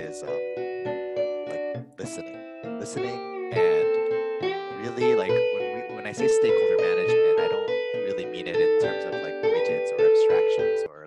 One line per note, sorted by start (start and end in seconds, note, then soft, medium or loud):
0.00 0.49 E2 medium
0.00 0.85 D4 medium
0.00 0.55 F#4 medium
0.00 0.26 B4 medium
0.27 1.15 B4 medium
0.57 1.44 F#4 medium
0.85 1.38 G3 medium
0.85 1.70 D4 medium
1.16 1.71 D5 medium
1.46 1.71 F#4 medium
1.74 2.27 C3 medium
2.04 2.92 E4 soft
2.34 3.80 C4 soft
2.63 3.15 E3 medium
2.63 5.25 A#3 soft
2.97 3.37 G4 medium
3.37 3.53 F#4 medium
3.52 4.04 C3 medium
3.56 4.41 A4 medium
3.81 4.09 C4 soft
4.11 4.69 C4 soft
4.41 4.92 E3 medium
4.41 4.99 G4 medium
4.71 5.25 C4 soft
5.01 5.17 A4 medium
5.29 5.81 B2 medium
5.29 6.46 B4 medium
5.60 5.89 F#4 soft
5.89 6.19 F#4 soft
6.17 6.69 B3 medium
6.17 7.06 A4 medium
6.49 6.76 B4 medium
6.78 7.65 D#5 loud
7.05 7.57 B2 medium
7.05 7.35 A4 medium
7.37 7.65 A#4 medium
7.68 8.83 B4 medium
7.94 8.46 B3 medium
7.94 8.78 D#4 soft
8.23 8.54 F#4 soft
8.54 8.82 A4 medium
8.80 9.33 E2 medium
8.80 9.68 B3 medium
8.80 10.87 D4 soft
8.80 9.11 G4 medium
9.12 9.98 G4 medium
9.43 10.28 B4 medium
9.69 10.22 B3 medium
9.98 10.58 A4 medium
10.30 10.87 B4 medium
10.57 10.87 E2 medium
10.57 10.87 G4 medium